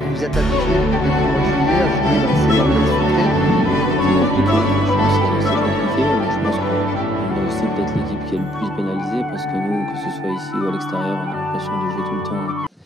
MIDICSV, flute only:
0, 0, Header, 1, 2, 480
1, 0, Start_track
1, 0, Key_signature, 2, "major"
1, 0, Tempo, 331675
1, 476, Time_signature, 3, 2, 24, 8
1, 9575, Tempo, 347423
1, 12455, Tempo, 328048
1, 18260, End_track
2, 0, Start_track
2, 0, Title_t, "Flute"
2, 0, Program_c, 0, 73
2, 722, Note_on_c, 0, 85, 74
2, 844, Note_on_c, 0, 83, 61
2, 866, Note_off_c, 0, 85, 0
2, 953, Note_off_c, 0, 83, 0
2, 962, Note_on_c, 0, 81, 79
2, 1318, Note_off_c, 0, 81, 0
2, 1325, Note_on_c, 0, 79, 63
2, 1380, Note_off_c, 0, 79, 0
2, 1445, Note_on_c, 0, 78, 76
2, 1793, Note_off_c, 0, 78, 0
2, 1802, Note_on_c, 0, 76, 53
2, 1916, Note_off_c, 0, 76, 0
2, 1925, Note_on_c, 0, 78, 78
2, 2393, Note_off_c, 0, 78, 0
2, 2402, Note_on_c, 0, 79, 83
2, 2780, Note_on_c, 0, 78, 65
2, 2801, Note_off_c, 0, 79, 0
2, 2876, Note_off_c, 0, 78, 0
2, 2885, Note_on_c, 0, 81, 81
2, 2972, Note_off_c, 0, 81, 0
2, 3245, Note_on_c, 0, 83, 59
2, 3361, Note_off_c, 0, 83, 0
2, 3608, Note_on_c, 0, 88, 86
2, 3661, Note_off_c, 0, 88, 0
2, 3730, Note_on_c, 0, 86, 65
2, 3851, Note_on_c, 0, 85, 80
2, 3873, Note_off_c, 0, 86, 0
2, 4198, Note_off_c, 0, 85, 0
2, 4207, Note_on_c, 0, 83, 67
2, 4333, Note_on_c, 0, 81, 82
2, 4354, Note_off_c, 0, 83, 0
2, 4682, Note_off_c, 0, 81, 0
2, 4690, Note_on_c, 0, 79, 61
2, 4814, Note_on_c, 0, 81, 83
2, 4836, Note_off_c, 0, 79, 0
2, 5290, Note_on_c, 0, 83, 84
2, 5312, Note_off_c, 0, 81, 0
2, 5634, Note_off_c, 0, 83, 0
2, 5642, Note_on_c, 0, 81, 67
2, 5750, Note_off_c, 0, 81, 0
2, 5758, Note_on_c, 0, 85, 87
2, 6107, Note_off_c, 0, 85, 0
2, 6114, Note_on_c, 0, 86, 52
2, 6230, Note_off_c, 0, 86, 0
2, 6477, Note_on_c, 0, 88, 87
2, 6529, Note_off_c, 0, 88, 0
2, 6598, Note_on_c, 0, 86, 83
2, 6691, Note_off_c, 0, 86, 0
2, 6699, Note_on_c, 0, 85, 81
2, 7050, Note_off_c, 0, 85, 0
2, 7060, Note_on_c, 0, 83, 63
2, 7172, Note_on_c, 0, 81, 78
2, 7194, Note_off_c, 0, 83, 0
2, 7515, Note_off_c, 0, 81, 0
2, 7523, Note_on_c, 0, 79, 48
2, 7581, Note_off_c, 0, 79, 0
2, 7883, Note_on_c, 0, 88, 82
2, 8002, Note_off_c, 0, 88, 0
2, 8013, Note_on_c, 0, 86, 75
2, 8122, Note_off_c, 0, 86, 0
2, 8130, Note_on_c, 0, 85, 71
2, 8217, Note_off_c, 0, 85, 0
2, 8490, Note_on_c, 0, 83, 61
2, 8611, Note_on_c, 0, 81, 73
2, 8633, Note_off_c, 0, 83, 0
2, 8954, Note_off_c, 0, 81, 0
2, 8962, Note_on_c, 0, 79, 50
2, 9019, Note_off_c, 0, 79, 0
2, 9327, Note_on_c, 0, 86, 74
2, 9383, Note_off_c, 0, 86, 0
2, 9447, Note_on_c, 0, 85, 53
2, 9503, Note_off_c, 0, 85, 0
2, 9576, Note_on_c, 0, 83, 65
2, 9659, Note_off_c, 0, 83, 0
2, 9913, Note_on_c, 0, 81, 47
2, 9969, Note_off_c, 0, 81, 0
2, 10027, Note_on_c, 0, 79, 51
2, 10110, Note_off_c, 0, 79, 0
2, 10278, Note_on_c, 0, 76, 52
2, 10524, Note_on_c, 0, 78, 50
2, 10545, Note_off_c, 0, 76, 0
2, 11752, Note_off_c, 0, 78, 0
2, 12228, Note_on_c, 0, 85, 64
2, 12352, Note_on_c, 0, 83, 47
2, 12372, Note_off_c, 0, 85, 0
2, 12439, Note_off_c, 0, 83, 0
2, 12448, Note_on_c, 0, 81, 59
2, 12535, Note_off_c, 0, 81, 0
2, 12829, Note_on_c, 0, 79, 48
2, 12947, Note_on_c, 0, 78, 62
2, 12969, Note_off_c, 0, 79, 0
2, 13317, Note_on_c, 0, 76, 45
2, 13339, Note_off_c, 0, 78, 0
2, 13416, Note_off_c, 0, 76, 0
2, 13425, Note_on_c, 0, 78, 57
2, 13901, Note_off_c, 0, 78, 0
2, 13910, Note_on_c, 0, 79, 58
2, 14265, Note_off_c, 0, 79, 0
2, 14282, Note_on_c, 0, 78, 49
2, 14390, Note_off_c, 0, 78, 0
2, 14398, Note_on_c, 0, 81, 60
2, 14486, Note_off_c, 0, 81, 0
2, 14775, Note_on_c, 0, 83, 50
2, 14887, Note_off_c, 0, 83, 0
2, 15123, Note_on_c, 0, 88, 60
2, 15247, Note_on_c, 0, 86, 48
2, 15269, Note_off_c, 0, 88, 0
2, 15355, Note_on_c, 0, 85, 65
2, 15377, Note_off_c, 0, 86, 0
2, 15712, Note_off_c, 0, 85, 0
2, 15722, Note_on_c, 0, 83, 54
2, 15832, Note_on_c, 0, 81, 64
2, 15854, Note_off_c, 0, 83, 0
2, 16189, Note_off_c, 0, 81, 0
2, 16197, Note_on_c, 0, 79, 49
2, 16309, Note_off_c, 0, 79, 0
2, 16317, Note_on_c, 0, 81, 65
2, 16770, Note_off_c, 0, 81, 0
2, 16778, Note_on_c, 0, 83, 67
2, 17146, Note_on_c, 0, 81, 56
2, 17168, Note_off_c, 0, 83, 0
2, 17251, Note_on_c, 0, 85, 69
2, 17272, Note_off_c, 0, 81, 0
2, 17634, Note_on_c, 0, 86, 44
2, 17656, Note_off_c, 0, 85, 0
2, 17745, Note_off_c, 0, 86, 0
2, 17978, Note_on_c, 0, 86, 73
2, 18031, Note_off_c, 0, 86, 0
2, 18107, Note_on_c, 0, 85, 62
2, 18240, Note_off_c, 0, 85, 0
2, 18260, End_track
0, 0, End_of_file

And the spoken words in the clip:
Vous vous êtes habitué depuis le début du mois de juillet à jouer dans ces ambiances feutrées? C'est compliqué, franchement, c'est compliqué, mais je pense que on est aussi peut-être l'équipe qui est le plus pénalisée parce que nous, que ce soit ici ou à l'extérieur, on a l'impression de jouer tout le temps